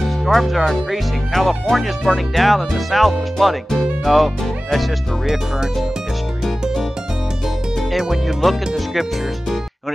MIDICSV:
0, 0, Header, 1, 5, 480
1, 0, Start_track
1, 0, Tempo, 337838
1, 1426, Time_signature, 3, 2, 24, 8
1, 13752, End_track
2, 0, Start_track
2, 0, Title_t, "Violin"
2, 0, Program_c, 0, 40
2, 5, Note_on_c, 0, 78, 83
2, 275, Note_off_c, 0, 78, 0
2, 284, Note_on_c, 0, 69, 69
2, 487, Note_on_c, 0, 72, 77
2, 508, Note_off_c, 0, 69, 0
2, 769, Note_on_c, 0, 75, 101
2, 790, Note_off_c, 0, 72, 0
2, 939, Note_on_c, 0, 74, 88
2, 961, Note_off_c, 0, 75, 0
2, 1251, Note_on_c, 0, 75, 87
2, 1272, Note_off_c, 0, 74, 0
2, 1432, Note_on_c, 0, 77, 80
2, 1453, Note_off_c, 0, 75, 0
2, 1718, Note_off_c, 0, 77, 0
2, 1727, Note_on_c, 0, 79, 97
2, 1882, Note_on_c, 0, 81, 99
2, 1903, Note_off_c, 0, 79, 0
2, 2207, Note_on_c, 0, 78, 96
2, 2228, Note_off_c, 0, 81, 0
2, 2403, Note_on_c, 0, 79, 102
2, 2424, Note_off_c, 0, 78, 0
2, 2680, Note_on_c, 0, 74, 89
2, 2701, Note_off_c, 0, 79, 0
2, 2857, Note_on_c, 0, 76, 103
2, 2879, Note_off_c, 0, 74, 0
2, 3153, Note_off_c, 0, 76, 0
2, 3161, Note_on_c, 0, 67, 67
2, 3355, Note_on_c, 0, 70, 86
2, 3376, Note_off_c, 0, 67, 0
2, 3627, Note_off_c, 0, 70, 0
2, 3636, Note_on_c, 0, 74, 96
2, 3840, Note_on_c, 0, 76, 107
2, 3861, Note_off_c, 0, 74, 0
2, 4130, Note_on_c, 0, 72, 92
2, 4151, Note_off_c, 0, 76, 0
2, 4790, Note_off_c, 0, 72, 0
2, 5267, Note_on_c, 0, 72, 102
2, 5532, Note_on_c, 0, 73, 88
2, 5553, Note_off_c, 0, 72, 0
2, 5720, Note_on_c, 0, 74, 101
2, 5742, Note_off_c, 0, 73, 0
2, 6011, Note_off_c, 0, 74, 0
2, 6019, Note_on_c, 0, 65, 45
2, 6217, Note_on_c, 0, 69, 80
2, 6238, Note_off_c, 0, 65, 0
2, 6506, Note_on_c, 0, 76, 92
2, 6527, Note_off_c, 0, 69, 0
2, 7085, Note_off_c, 0, 76, 0
2, 13752, End_track
3, 0, Start_track
3, 0, Title_t, "Steel-string acoustic guitar"
3, 0, Program_c, 1, 25
3, 7509, Note_on_c, 1, 75, 87
3, 7684, Note_off_c, 1, 75, 0
3, 7684, Note_on_c, 1, 74, 89
3, 7960, Note_off_c, 1, 74, 0
3, 7991, Note_on_c, 1, 71, 97
3, 8155, Note_off_c, 1, 71, 0
3, 8171, Note_on_c, 1, 72, 69
3, 8444, Note_off_c, 1, 72, 0
3, 8466, Note_on_c, 1, 75, 99
3, 8633, Note_off_c, 1, 75, 0
3, 8661, Note_on_c, 1, 74, 80
3, 8929, Note_off_c, 1, 74, 0
3, 8932, Note_on_c, 1, 65, 42
3, 9106, Note_off_c, 1, 65, 0
3, 9124, Note_on_c, 1, 68, 72
3, 9401, Note_off_c, 1, 68, 0
3, 9416, Note_on_c, 1, 72, 103
3, 9610, Note_off_c, 1, 72, 0
3, 9610, Note_on_c, 1, 74, 72
3, 9884, Note_off_c, 1, 74, 0
3, 9899, Note_on_c, 1, 77, 101
3, 10081, Note_off_c, 1, 77, 0
3, 10081, Note_on_c, 1, 75, 84
3, 10359, Note_off_c, 1, 75, 0
3, 10376, Note_on_c, 1, 74, 86
3, 10560, Note_off_c, 1, 74, 0
3, 10560, Note_on_c, 1, 72, 77
3, 10839, Note_off_c, 1, 72, 0
3, 10852, Note_on_c, 1, 70, 87
3, 11026, Note_off_c, 1, 70, 0
3, 11045, Note_on_c, 1, 69, 82
3, 11322, Note_off_c, 1, 69, 0
3, 11351, Note_on_c, 1, 71, 94
3, 11538, Note_off_c, 1, 71, 0
3, 11538, Note_on_c, 1, 72, 96
3, 11809, Note_off_c, 1, 72, 0
3, 11828, Note_on_c, 1, 63, 59
3, 11995, Note_off_c, 1, 63, 0
3, 12017, Note_on_c, 1, 67, 76
3, 12288, Note_off_c, 1, 67, 0
3, 12303, Note_on_c, 1, 70, 107
3, 12472, Note_off_c, 1, 70, 0
3, 12487, Note_on_c, 1, 69, 75
3, 12763, Note_off_c, 1, 69, 0
3, 12788, Note_on_c, 1, 70, 75
3, 12971, Note_off_c, 1, 70, 0
3, 12971, Note_on_c, 1, 72, 88
3, 13246, Note_off_c, 1, 72, 0
3, 13271, Note_on_c, 1, 65, 52
3, 13436, Note_off_c, 1, 65, 0
3, 13465, Note_on_c, 1, 68, 82
3, 13733, Note_off_c, 1, 68, 0
3, 13752, End_track
4, 0, Start_track
4, 0, Title_t, "Steel-string acoustic guitar"
4, 0, Program_c, 2, 25
4, 0, Note_on_c, 2, 50, 67
4, 1, Note_on_c, 2, 57, 68
4, 1, Note_on_c, 2, 60, 73
4, 9, Note_on_c, 2, 66, 76
4, 20, Note_on_c, 2, 69, 77
4, 286, Note_off_c, 2, 50, 0
4, 290, Note_off_c, 2, 57, 0
4, 290, Note_off_c, 2, 60, 0
4, 294, Note_off_c, 2, 66, 0
4, 299, Note_off_c, 2, 69, 0
4, 473, Note_on_c, 2, 50, 82
4, 478, Note_on_c, 2, 57, 83
4, 484, Note_on_c, 2, 60, 91
4, 489, Note_on_c, 2, 66, 94
4, 489, Note_on_c, 2, 69, 98
4, 627, Note_off_c, 2, 50, 0
4, 630, Note_off_c, 2, 57, 0
4, 632, Note_off_c, 2, 60, 0
4, 635, Note_off_c, 2, 66, 0
4, 635, Note_off_c, 2, 69, 0
4, 949, Note_on_c, 2, 50, 93
4, 957, Note_on_c, 2, 57, 94
4, 959, Note_on_c, 2, 60, 94
4, 968, Note_on_c, 2, 66, 97
4, 975, Note_on_c, 2, 69, 105
4, 1105, Note_off_c, 2, 50, 0
4, 1109, Note_off_c, 2, 57, 0
4, 1110, Note_off_c, 2, 60, 0
4, 1114, Note_off_c, 2, 66, 0
4, 1118, Note_off_c, 2, 69, 0
4, 1427, Note_on_c, 2, 50, 70
4, 1438, Note_on_c, 2, 53, 67
4, 1444, Note_on_c, 2, 58, 82
4, 1444, Note_on_c, 2, 62, 75
4, 1452, Note_on_c, 2, 67, 71
4, 1723, Note_off_c, 2, 50, 0
4, 1728, Note_off_c, 2, 53, 0
4, 1731, Note_off_c, 2, 62, 0
4, 1732, Note_off_c, 2, 58, 0
4, 1736, Note_off_c, 2, 67, 0
4, 1907, Note_on_c, 2, 53, 92
4, 1909, Note_on_c, 2, 50, 90
4, 1918, Note_on_c, 2, 62, 96
4, 1919, Note_on_c, 2, 58, 94
4, 1920, Note_on_c, 2, 67, 96
4, 2064, Note_off_c, 2, 53, 0
4, 2065, Note_off_c, 2, 50, 0
4, 2069, Note_off_c, 2, 62, 0
4, 2070, Note_off_c, 2, 58, 0
4, 2070, Note_off_c, 2, 67, 0
4, 2392, Note_on_c, 2, 50, 90
4, 2399, Note_on_c, 2, 53, 98
4, 2402, Note_on_c, 2, 58, 104
4, 2406, Note_on_c, 2, 62, 98
4, 2407, Note_on_c, 2, 67, 88
4, 2546, Note_off_c, 2, 50, 0
4, 2550, Note_off_c, 2, 53, 0
4, 2551, Note_off_c, 2, 58, 0
4, 2553, Note_off_c, 2, 62, 0
4, 2554, Note_off_c, 2, 67, 0
4, 2869, Note_on_c, 2, 48, 73
4, 2882, Note_on_c, 2, 55, 76
4, 2888, Note_on_c, 2, 58, 68
4, 2895, Note_on_c, 2, 64, 74
4, 2895, Note_on_c, 2, 67, 76
4, 3164, Note_off_c, 2, 48, 0
4, 3170, Note_off_c, 2, 55, 0
4, 3173, Note_off_c, 2, 58, 0
4, 3176, Note_off_c, 2, 67, 0
4, 3177, Note_off_c, 2, 64, 0
4, 3357, Note_on_c, 2, 48, 96
4, 3363, Note_on_c, 2, 55, 92
4, 3364, Note_on_c, 2, 58, 106
4, 3372, Note_on_c, 2, 64, 102
4, 3379, Note_on_c, 2, 67, 104
4, 3509, Note_off_c, 2, 48, 0
4, 3512, Note_off_c, 2, 55, 0
4, 3512, Note_off_c, 2, 58, 0
4, 3516, Note_off_c, 2, 64, 0
4, 3520, Note_off_c, 2, 67, 0
4, 3827, Note_on_c, 2, 48, 88
4, 3840, Note_on_c, 2, 58, 95
4, 3842, Note_on_c, 2, 55, 92
4, 3850, Note_on_c, 2, 67, 108
4, 3851, Note_on_c, 2, 64, 101
4, 3984, Note_off_c, 2, 48, 0
4, 3990, Note_off_c, 2, 58, 0
4, 3991, Note_off_c, 2, 55, 0
4, 3995, Note_off_c, 2, 64, 0
4, 3995, Note_off_c, 2, 67, 0
4, 4324, Note_on_c, 2, 53, 73
4, 4332, Note_on_c, 2, 60, 72
4, 4336, Note_on_c, 2, 63, 73
4, 4337, Note_on_c, 2, 69, 82
4, 4611, Note_off_c, 2, 53, 0
4, 4614, Note_off_c, 2, 60, 0
4, 4617, Note_off_c, 2, 63, 0
4, 4617, Note_off_c, 2, 69, 0
4, 4782, Note_on_c, 2, 53, 87
4, 4788, Note_on_c, 2, 60, 84
4, 4800, Note_on_c, 2, 63, 96
4, 4805, Note_on_c, 2, 69, 112
4, 4940, Note_off_c, 2, 53, 0
4, 4944, Note_off_c, 2, 60, 0
4, 4950, Note_off_c, 2, 63, 0
4, 4952, Note_off_c, 2, 69, 0
4, 5254, Note_on_c, 2, 50, 97
4, 5254, Note_on_c, 2, 57, 90
4, 5267, Note_on_c, 2, 60, 107
4, 5273, Note_on_c, 2, 66, 100
4, 5275, Note_on_c, 2, 69, 109
4, 5417, Note_off_c, 2, 50, 0
4, 5417, Note_off_c, 2, 57, 0
4, 5423, Note_off_c, 2, 60, 0
4, 5426, Note_off_c, 2, 66, 0
4, 5427, Note_off_c, 2, 69, 0
4, 5744, Note_on_c, 2, 50, 67
4, 5748, Note_on_c, 2, 53, 72
4, 5753, Note_on_c, 2, 58, 87
4, 5755, Note_on_c, 2, 67, 78
4, 5757, Note_on_c, 2, 62, 76
4, 6040, Note_off_c, 2, 50, 0
4, 6042, Note_off_c, 2, 53, 0
4, 6045, Note_off_c, 2, 58, 0
4, 6046, Note_off_c, 2, 67, 0
4, 6047, Note_off_c, 2, 62, 0
4, 6225, Note_on_c, 2, 50, 90
4, 6231, Note_on_c, 2, 53, 98
4, 6239, Note_on_c, 2, 58, 106
4, 6247, Note_on_c, 2, 62, 101
4, 6251, Note_on_c, 2, 67, 92
4, 6382, Note_off_c, 2, 50, 0
4, 6385, Note_off_c, 2, 53, 0
4, 6389, Note_off_c, 2, 58, 0
4, 6393, Note_off_c, 2, 62, 0
4, 6395, Note_off_c, 2, 67, 0
4, 6717, Note_on_c, 2, 48, 99
4, 6718, Note_on_c, 2, 55, 101
4, 6721, Note_on_c, 2, 58, 106
4, 6727, Note_on_c, 2, 64, 111
4, 6730, Note_on_c, 2, 67, 116
4, 6868, Note_off_c, 2, 48, 0
4, 6868, Note_off_c, 2, 55, 0
4, 6870, Note_off_c, 2, 58, 0
4, 6873, Note_off_c, 2, 64, 0
4, 6874, Note_off_c, 2, 67, 0
4, 7197, Note_on_c, 2, 53, 72
4, 7208, Note_on_c, 2, 60, 64
4, 7209, Note_on_c, 2, 63, 68
4, 7225, Note_on_c, 2, 69, 72
4, 7487, Note_off_c, 2, 53, 0
4, 7492, Note_off_c, 2, 60, 0
4, 7493, Note_off_c, 2, 63, 0
4, 7501, Note_off_c, 2, 69, 0
4, 7679, Note_on_c, 2, 53, 85
4, 7679, Note_on_c, 2, 60, 95
4, 7694, Note_on_c, 2, 69, 100
4, 7695, Note_on_c, 2, 63, 98
4, 7829, Note_off_c, 2, 53, 0
4, 7829, Note_off_c, 2, 60, 0
4, 7837, Note_off_c, 2, 63, 0
4, 7837, Note_off_c, 2, 69, 0
4, 8152, Note_on_c, 2, 53, 86
4, 8165, Note_on_c, 2, 60, 91
4, 8174, Note_on_c, 2, 63, 91
4, 8177, Note_on_c, 2, 69, 96
4, 8305, Note_off_c, 2, 53, 0
4, 8312, Note_off_c, 2, 60, 0
4, 8317, Note_off_c, 2, 63, 0
4, 8318, Note_off_c, 2, 69, 0
4, 8641, Note_on_c, 2, 53, 66
4, 8642, Note_on_c, 2, 56, 78
4, 8648, Note_on_c, 2, 62, 71
4, 8654, Note_on_c, 2, 65, 65
4, 8658, Note_on_c, 2, 70, 74
4, 8929, Note_off_c, 2, 53, 0
4, 8930, Note_off_c, 2, 56, 0
4, 8933, Note_off_c, 2, 62, 0
4, 8936, Note_off_c, 2, 65, 0
4, 8938, Note_off_c, 2, 70, 0
4, 9123, Note_on_c, 2, 53, 85
4, 9131, Note_on_c, 2, 56, 94
4, 9131, Note_on_c, 2, 65, 100
4, 9134, Note_on_c, 2, 62, 87
4, 9145, Note_on_c, 2, 70, 112
4, 9271, Note_off_c, 2, 53, 0
4, 9275, Note_off_c, 2, 56, 0
4, 9275, Note_off_c, 2, 65, 0
4, 9277, Note_off_c, 2, 62, 0
4, 9282, Note_off_c, 2, 70, 0
4, 9585, Note_on_c, 2, 53, 93
4, 9600, Note_on_c, 2, 56, 92
4, 9604, Note_on_c, 2, 65, 96
4, 9605, Note_on_c, 2, 62, 95
4, 9606, Note_on_c, 2, 70, 101
4, 9742, Note_off_c, 2, 53, 0
4, 9750, Note_off_c, 2, 56, 0
4, 9752, Note_off_c, 2, 62, 0
4, 9752, Note_off_c, 2, 65, 0
4, 9753, Note_off_c, 2, 70, 0
4, 10060, Note_on_c, 2, 53, 71
4, 10065, Note_on_c, 2, 60, 76
4, 10074, Note_on_c, 2, 63, 78
4, 10078, Note_on_c, 2, 69, 64
4, 10359, Note_off_c, 2, 53, 0
4, 10361, Note_off_c, 2, 60, 0
4, 10366, Note_off_c, 2, 63, 0
4, 10368, Note_off_c, 2, 69, 0
4, 10538, Note_on_c, 2, 53, 92
4, 10552, Note_on_c, 2, 60, 91
4, 10553, Note_on_c, 2, 63, 94
4, 10563, Note_on_c, 2, 69, 92
4, 10699, Note_off_c, 2, 53, 0
4, 10706, Note_off_c, 2, 60, 0
4, 10707, Note_off_c, 2, 63, 0
4, 10711, Note_off_c, 2, 69, 0
4, 11022, Note_on_c, 2, 53, 89
4, 11030, Note_on_c, 2, 60, 100
4, 11036, Note_on_c, 2, 63, 96
4, 11045, Note_on_c, 2, 69, 103
4, 11181, Note_off_c, 2, 53, 0
4, 11185, Note_off_c, 2, 60, 0
4, 11188, Note_off_c, 2, 63, 0
4, 11193, Note_off_c, 2, 69, 0
4, 11511, Note_on_c, 2, 48, 71
4, 11511, Note_on_c, 2, 58, 70
4, 11518, Note_on_c, 2, 55, 65
4, 11519, Note_on_c, 2, 63, 69
4, 11526, Note_on_c, 2, 67, 75
4, 11805, Note_off_c, 2, 48, 0
4, 11805, Note_off_c, 2, 58, 0
4, 11809, Note_off_c, 2, 55, 0
4, 11809, Note_off_c, 2, 63, 0
4, 11812, Note_off_c, 2, 67, 0
4, 11977, Note_on_c, 2, 48, 80
4, 11980, Note_on_c, 2, 58, 91
4, 11984, Note_on_c, 2, 55, 88
4, 11990, Note_on_c, 2, 63, 103
4, 11992, Note_on_c, 2, 67, 99
4, 12139, Note_off_c, 2, 48, 0
4, 12141, Note_off_c, 2, 58, 0
4, 12143, Note_off_c, 2, 55, 0
4, 12145, Note_off_c, 2, 63, 0
4, 12147, Note_off_c, 2, 67, 0
4, 12459, Note_on_c, 2, 53, 88
4, 12471, Note_on_c, 2, 60, 84
4, 12478, Note_on_c, 2, 63, 88
4, 12482, Note_on_c, 2, 69, 101
4, 12620, Note_off_c, 2, 53, 0
4, 12626, Note_off_c, 2, 60, 0
4, 12629, Note_off_c, 2, 63, 0
4, 12632, Note_off_c, 2, 69, 0
4, 12949, Note_on_c, 2, 53, 69
4, 12961, Note_on_c, 2, 56, 69
4, 12962, Note_on_c, 2, 62, 73
4, 12968, Note_on_c, 2, 65, 66
4, 12972, Note_on_c, 2, 70, 80
4, 13245, Note_off_c, 2, 53, 0
4, 13250, Note_off_c, 2, 56, 0
4, 13251, Note_off_c, 2, 62, 0
4, 13254, Note_off_c, 2, 65, 0
4, 13256, Note_off_c, 2, 70, 0
4, 13440, Note_on_c, 2, 53, 73
4, 13441, Note_on_c, 2, 56, 93
4, 13449, Note_on_c, 2, 70, 104
4, 13451, Note_on_c, 2, 62, 91
4, 13454, Note_on_c, 2, 65, 100
4, 13591, Note_off_c, 2, 53, 0
4, 13591, Note_off_c, 2, 56, 0
4, 13595, Note_off_c, 2, 70, 0
4, 13596, Note_off_c, 2, 62, 0
4, 13598, Note_off_c, 2, 65, 0
4, 13752, End_track
5, 0, Start_track
5, 0, Title_t, "Upright bass"
5, 0, Program_c, 3, 32
5, 0, Note_on_c, 3, 38, 91
5, 1135, Note_off_c, 3, 38, 0
5, 1419, Note_on_c, 3, 31, 85
5, 1806, Note_off_c, 3, 31, 0
5, 1893, Note_on_c, 3, 33, 72
5, 2307, Note_off_c, 3, 33, 0
5, 2379, Note_on_c, 3, 34, 88
5, 2790, Note_off_c, 3, 34, 0
5, 2853, Note_on_c, 3, 36, 81
5, 3242, Note_off_c, 3, 36, 0
5, 3324, Note_on_c, 3, 38, 81
5, 3741, Note_off_c, 3, 38, 0
5, 3813, Note_on_c, 3, 40, 89
5, 4226, Note_off_c, 3, 40, 0
5, 4293, Note_on_c, 3, 41, 84
5, 5065, Note_off_c, 3, 41, 0
5, 5248, Note_on_c, 3, 38, 94
5, 5638, Note_off_c, 3, 38, 0
5, 5738, Note_on_c, 3, 31, 90
5, 6508, Note_off_c, 3, 31, 0
5, 6704, Note_on_c, 3, 36, 96
5, 7088, Note_off_c, 3, 36, 0
5, 7187, Note_on_c, 3, 29, 82
5, 8338, Note_off_c, 3, 29, 0
5, 8625, Note_on_c, 3, 34, 81
5, 9777, Note_off_c, 3, 34, 0
5, 10061, Note_on_c, 3, 29, 81
5, 11215, Note_off_c, 3, 29, 0
5, 11496, Note_on_c, 3, 36, 81
5, 12268, Note_off_c, 3, 36, 0
5, 12473, Note_on_c, 3, 41, 85
5, 12855, Note_off_c, 3, 41, 0
5, 12948, Note_on_c, 3, 34, 76
5, 13752, Note_off_c, 3, 34, 0
5, 13752, End_track
0, 0, End_of_file